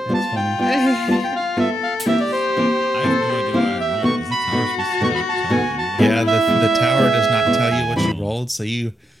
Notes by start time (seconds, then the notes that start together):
Already playing: C5
0.09 G3 B3 F4
0.14 A5
0.36 G5
0.58 G3 B3 F4 G5
0.86 F5
1.08 G3 B3 F4 A5
1.24 G5
1.36 F5
1.57 G3 B3 F4 A4 E5
1.83 F5
2.06 C3 E3 A#3 C4 E4 G4 E5
2.21 D5
2.32 C5
2.56 C3 E3 A#3 C4 E4
3.04 C3 E3 A#3 C4 E4 A4
3.29 G4
3.53 C3 E3 A#3 C4 E4 F5
3.81 E5
4.02 B2 D#3 A3 B3 F#4 C#6
4.31 B5
4.52 B2 D#3 A3 B3 F#4
4.79 A5
5.01 B2 D#3 A3 B3 F#4 C#6
5.15 B5
5.29 A5
5.50 B2 D#3 A3 B3 F#4 G#5
5.78 A5
5.98 E2 B2 E3 G#3 B3 E4
6.02 G#5
6.15 F5
6.27 E5
6.47 E2 B2 E3 G#3 B3 E4
6.72 D5
6.97 E2 B2 E3 G#3 B3 E4 G#4 B4
7.09 G#4
7.45 E2 B2 E3 G#3 B3 E4
7.72 G#5
7.95 A2 E3 G3 C4 E4 B5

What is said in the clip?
That's funny. I have no idea what I rolled. Is the tower supposed to not tell me what? yeah I the rolled, dude? the tower does not tell you Oh, what you rolled so you